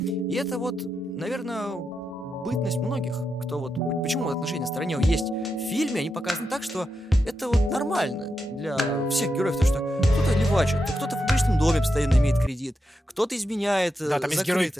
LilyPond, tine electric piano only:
\new Staff \with { instrumentName = "Tine electric piano" } { \time 6/8 \key fis \minor \tempo 4. = 48 << { r2 <cis'' a''>16 <e'' cis'''>16 b''16 <cis'' a''>16~ | <cis'' a''>16 r4. r16 b''8 fis''8 | r2. | r2. |
r2. | } \\ { <fis cis' gis' a' e''>2. | <b, b a' cis'' d''>4. <e b fis' gis' d'' fis''>4. | <a e' b' bis' cis'' fis''>2. | <gis gis' b' d'' fis''>4. <cis cis' gis' b' d'' eis''>4. |
<cis fis gis' a' e''>2. | } >> }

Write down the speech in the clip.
И это вот, наверное, бытность многих, кто вот... Почему отношения на стороне есть в фильме, они показаны так, что это вот нормально для всех героев, то что кто-то левачит, кто-то в публичном доме постоянно имеет кредит, кто-то изменяет Да, там есть герой закрыто.